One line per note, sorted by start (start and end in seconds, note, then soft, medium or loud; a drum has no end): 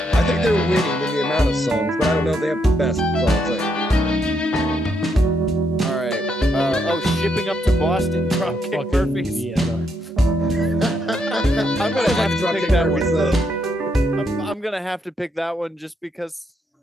0.00 0.15 B4 medium
0.00 0.14 D5 medium
0.12 0.42 E2 medium
0.12 0.33 E3 medium
0.12 2.60 G#3 medium
0.12 0.33 G#3 medium
0.12 0.34 D4 medium
0.12 0.34 F#4 medium
0.12 0.44 B4 medium
0.12 2.61 D5 medium
0.12 0.45 D5 medium
0.12 2.61 F#5 medium
0.12 kick loud
0.12 closed hi-hat medium
0.45 0.74 E2 medium
0.45 0.75 G#4 medium
0.45 0.76 B4 medium
0.45 closed hi-hat soft
0.76 0.96 E3 medium
0.76 0.96 G#3 medium
0.76 0.96 D4 medium
0.76 0.97 F#4 medium
0.76 1.06 G#4 medium
0.76 1.07 B4 medium
0.76 snare loud
0.76 closed hi-hat medium
1.07 1.70 B4 medium
1.07 closed hi-hat medium
1.24 1.43 G#3 soft
1.24 1.43 D4 soft
1.24 1.42 F#4 medium
1.39 1.67 C#3 loud
1.39 kick medium
1.39 closed hi-hat medium
1.70 1.86 G#2 medium
1.70 1.87 D4 medium
1.70 closed hi-hat medium
1.89 2.02 E4 medium
2.01 2.30 E2 medium
2.01 2.21 E3 medium
2.01 2.21 G#3 medium
2.01 2.22 D4 loud
2.01 2.22 F#4 loud
2.01 2.32 G4 medium
2.01 snare medium
2.01 closed hi-hat medium
2.33 2.64 E4 medium
2.33 closed hi-hat medium
2.64 2.93 E2 medium
2.64 3.25 G#3 medium
2.64 3.26 D4 medium
2.64 3.27 F#4 medium
2.64 kick loud
2.64 closed hi-hat medium
2.95 3.25 E2 medium
2.95 3.14 G5 medium
2.95 closed hi-hat soft
3.15 3.29 E5 medium
3.27 3.47 E3 medium
3.27 3.90 G#3 soft
3.27 3.47 G#3 medium
3.27 3.90 D4 soft
3.27 3.47 D4 medium
3.27 3.90 E4 medium
3.27 3.48 F#4 medium
3.27 3.46 D5 medium
3.27 kick medium
3.27 snare loud
3.27 closed hi-hat medium
3.46 3.59 B4 medium
3.58 3.75 E3 medium
3.58 3.76 G#3 soft
3.58 3.75 D4 medium
3.58 3.74 F#4 soft
3.58 3.90 G4 medium
3.58 closed hi-hat medium
3.75 3.90 G#3 soft
3.75 3.90 D4 medium
3.75 3.90 F#4 medium
3.89 4.19 B1 loud
3.89 4.09 B2 medium
3.89 4.10 D#3 medium
3.89 5.13 A3 medium
3.89 4.10 A3 medium
3.89 5.13 C#4 medium
3.89 4.10 C#4 medium
3.89 5.14 D#4 medium
3.89 5.13 D#4 medium
3.89 kick medium
3.89 closed hi-hat medium
4.22 4.37 D#2 medium
4.22 closed hi-hat medium
4.53 4.82 D#2 medium
4.53 4.73 B2 medium
4.53 4.73 D#3 medium
4.53 4.73 A3 medium
4.53 4.74 C#4 medium
4.53 snare medium
4.85 mid tom medium
5.03 snare medium
5.15 5.44 E2 medium
5.15 7.63 G#3 medium
5.15 7.64 F#4 medium
5.15 7.63 D5 medium
5.15 kick loud
5.15 closed hi-hat medium
5.47 5.76 E2 medium
5.47 closed hi-hat soft
5.79 snare loud
5.79 closed hi-hat medium
6.11 6.28 D5 medium
6.11 closed hi-hat medium
6.29 6.42 B4 medium
6.41 6.70 C#3 medium
6.41 6.60 D5 medium
6.41 kick medium
6.41 closed hi-hat medium
6.60 6.73 B4 medium
6.72 6.88 G#2 medium
6.72 6.89 D5 loud
6.72 closed hi-hat medium
6.90 7.04 B4 medium
7.05 7.33 E2 medium
7.05 8.89 B4 medium
7.05 snare loud
7.05 closed hi-hat medium
7.37 closed hi-hat medium
7.65 7.95 E2 medium
7.65 10.14 G#3 medium
7.65 10.15 F#4 medium
7.65 10.14 D5 medium
7.65 kick loud
7.65 closed hi-hat medium
7.98 8.27 E2 medium
7.98 closed hi-hat soft
8.30 snare loud
8.30 closed hi-hat medium
8.62 closed hi-hat medium
8.93 9.21 C#3 medium
8.93 kick medium
8.93 closed hi-hat medium
9.24 9.39 G#2 medium
9.24 closed hi-hat medium
9.56 9.84 E2 medium
9.56 snare loud
9.56 closed hi-hat medium
9.88 closed hi-hat medium
10.16 10.47 E2 medium
10.16 12.65 G#3 medium
10.16 12.66 E4 medium
10.16 12.65 D5 medium
10.16 kick loud
10.16 closed hi-hat medium
10.50 10.78 E2 medium
10.50 closed hi-hat medium
10.82 snare loud
10.82 closed hi-hat medium
11.12 11.30 D5 medium
11.12 closed hi-hat medium
11.32 11.45 B4 medium
11.44 11.72 C#3 loud
11.44 11.61 D5 medium
11.44 kick medium
11.44 closed hi-hat medium
11.63 11.76 B4 medium
11.76 11.91 G#2 medium
11.76 11.92 D5 medium
11.76 closed hi-hat medium
11.93 12.07 B4 medium
12.06 12.35 E2 medium
12.06 13.92 B4 medium
12.06 snare loud
12.06 closed hi-hat medium
12.38 closed hi-hat medium
12.68 12.98 E2 medium
12.68 14.54 G#3 medium
12.68 14.54 F#4 medium
12.68 14.54 D5 medium
12.68 kick loud
12.68 closed hi-hat medium
13.01 13.29 E2 medium
13.01 13.17 B4 medium
13.01 closed hi-hat soft
13.18 13.32 G4 medium
13.32 13.49 D4 medium
13.32 kick medium
13.32 snare loud
13.32 closed hi-hat medium
13.50 13.64 B4 medium
13.63 13.80 G4 medium
13.63 closed hi-hat medium
13.80 13.94 D4 medium
13.95 14.23 C#3 loud
13.95 14.11 B4 loud
13.95 kick medium
13.95 closed hi-hat medium
14.13 14.27 G4 medium
14.26 14.41 G#2 medium
14.26 14.54 D4 medium
14.26 closed hi-hat medium